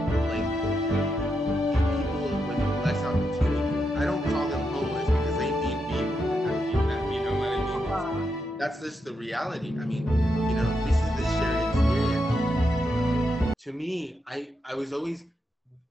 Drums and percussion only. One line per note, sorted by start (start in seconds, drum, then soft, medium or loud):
0.08 taiko medium
1.75 taiko medium
2.58 taiko high medium
2.85 taiko mid medium
3.14 taiko low medium
3.41 taiko medium
5.08 taiko medium
6.74 taiko medium
10.07 taiko medium
10.63 taiko low-mid medium
10.90 taiko medium
11.74 taiko medium
12.30 taiko low-mid medium
12.57 taiko medium
13.41 taiko medium